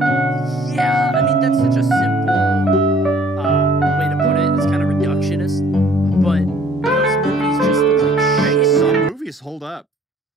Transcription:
<<
  \new Staff \with { instrumentName = "Clean electric guitar" } { \time 6/8 \key d \major \tempo 4. = 53 fis''4 fis''8 e''4 fis''8 | fis''8 e''8 d''8 e''8 fis''8 e''8 | d''2 r4 | c''16 a'16 g'16 a'16 c''16 a'16 g'16 a'16 c''16 a'16 g'16 a'16 | }
  \new Staff \with { instrumentName = "Mandolin" } { \time 6/8 \key d \major r2. | r2. | r2. | a8 a'8 d'8 a'8 d'8 a'8 | }
  \new Staff \with { instrumentName = "Steel-string acoustic guitar" } { \clef bass \time 6/8 \key d \major << { <cis' d'>2. | d'8 g'4. d'8 b8 | d'8 g'2~ g'8 | r8 d'8 a8 d'8 a8 e'8 | } \\ { <b, d>4. cis8 b,8 a,8 | g,4. d4. | g,4. g,8 fis,8 e,8 | d,4. d4. | } >> }
>>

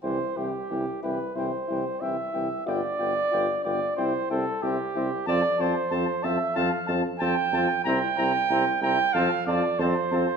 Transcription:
<<
  \new Staff \with { instrumentName = "Trumpet" } { \time 4/4 \key c \major \tempo 4 = 92 g''8 g''8 g''8 g''8 g''8 g''8 g''8 g''8 | g''8 g''8 g''8 g''8 g''8 g''8 g''8 g''8 | a''8 a''8 a''8 a''8 a''8 a''8 a''8 a''8 | bes''8 bes''8 bes''8 bes''8 a''8 a''8 a''8 a''8 | }
  \new Staff \with { instrumentName = "Flugelhorn" } { \time 4/4 \key c \major c''8 g'4 b'8 c''4 e''4 | d''4. d''8 c''8 a'8 g'4 | d''8 c''4 e''8 f''8 r8 g''4 | g''4. g''8 f''8 d''8 c''4 | }
  \new Staff \with { instrumentName = "French horn" } { \time 4/4 \key c \major e'8 e'8 e'8 e'8 e'8 e'8 e'8 e'8 | f'8 f'8 f'8 f'8 e'8 e'8 e'8 e'8 | f'8 f'8 f'8 f'8 f'8 f'8 f'8 f'8 | e'8 e'8 e'8 e'8 f'8 f'8 f'8 f'8 | }
  \new Staff \with { instrumentName = "Trombone" } { \time 4/4 \key c \major e8 e8 e8 e8 e8 e8 e8 e8 | b8 b8 b8 b8 c'8 c'8 c'8 c'8 | c'8 c'8 c'8 c'8 c'8 c'8 c'8 c'8 | c'8 c'8 c'8 c'8 c'8 c'8 c'8 c'8 | }
  \new Staff \with { instrumentName = "Tuba" } { \clef bass \time 4/4 \key c \major c,8 c,8 c,8 c,8 c,8 c,8 c,8 c,8 | g,,8 g,,8 g,,8 g,,8 c,8 c,8 c,8 c,8 | f,8 f,8 f,8 f,8 f,8 f,8 f,8 f,8 | c,8 c,8 c,8 c,8 f,8 f,8 f,8 f,8 | }
>>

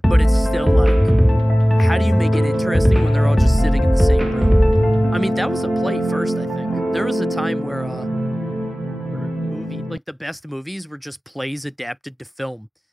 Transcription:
<<
  \new Staff \with { instrumentName = "Tine electric piano" } { \time 4/4 \key a \minor \tempo 4 = 144 a''8 e''8 c''8 a'4. a''8 e''8 | a''8 e''8 c''8 a'4. a''8 e''8 | a''8 f''8 c''8 a'4. a''8 f''8~ | f''2~ f''8 r4. |
r1 | r1 | }
  \new Staff \with { instrumentName = "Grand piano" } { \time 4/4 \key a \minor a8 c'8 a8 e'8 a8 a'8 a8 a''8 | a8 c'8 a8 e'8 a8 a'8 a8 a''8 | a8 c'8 a8 f'8 a8 a'8 a8 a''8 | a8 c'8 a8 f'8 a8 a'8 a8 a''8 |
<a c' e' a'>1~ | <a c' e' a'>1 | }
  \new Staff \with { instrumentName = "Ambient pad" } { \clef bass \time 4/4 \key a \minor << { <e e'>1~ | <e e'>1 | <f f'>1~ | <f f'>1 |
<c e a e'>1~ | <c e a e'>1 | } \\ { <c a>1~ | <c a>1~ | <c a>1~ | <c a>1 |
r1 | r1 | } >> }
  \new Staff \with { instrumentName = "808-style bass" } { \clef bass \time 4/4 \key a \minor a,,8. g,,16 r8 a,,8. a,16 a,16 a,4~ a,16~ | a,16 e,8. a,8. r8. a,,16 a,4~ a,16 | f,,4 f,16 f,,16 f,,8 r8 f,,16 f,,8 a,8. | r1 |
r1 | r1 | }
  \new DrumStaff \with { instrumentName = "Drums" } \drummode { \time 4/4 <hh bd>8. hh16 r8 <hh bd>8 <hc sn>8 <hh bd>16 bd16 hh16 hh8 hh16 | hh16 ss8 hh16 r8 <hh sn>8 hh8 <hh bd>16 <hh bd ss>16 <hc sn>8 hho8 | <hh bd>8. hh16 r8 <hh bd>8 <hc sn>8 <hh bd>16 bd16 hh16 hh8 hh16 | r4 r4 r4 r4 |
r4 r4 r4 r4 | r4 r4 r4 r4 | }
>>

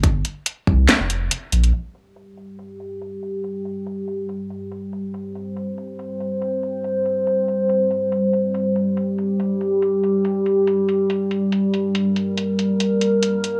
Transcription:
<<
  \new Staff \with { instrumentName = "Analog synth pad" } { \time 4/4 \key g \minor \tempo 4 = 141 r1 | <g g'>1~ | <g g'>1 | c''1~ |
c''1 | g'1~ | g'1 | bes'1 | }
  \new Staff \with { instrumentName = "Sub bass" } { \clef bass \time 4/4 \key g \minor g,,8 r4 c,8 r16 f,,8. r8 bes,,8 | r1 | r1 | r1 |
r1 | r1 | r1 | r1 | }
  \new DrumStaff \with { instrumentName = "Drums" } \drummode { \time 4/4 <hh bd>8 hh8 hh8 bd8 <hc hh sn>8 hh8 hh8 hh16 hh16 | hh8 hh8 hh8 hh8 hh8 hh8 hh8 hh8 | hh8 hh8 hh8 hh8 hh8 hh8 hh8 hh8 | hh8 hh8 hh8 hh8 hh8 hh8 hh8 hh8 |
hh8 hh8 hh8 hh8 hh8 hh8 hh8 hh8 | hh8 hh8 hh8 hh8 hh8 hh8 hh8 hh8 | hh8 hh8 hh8 hh8 hh8 hh8 hh8 hh8 | hh8 hh8 hh8 hh8 hh8 hh8 hh8 hh8 | }
>>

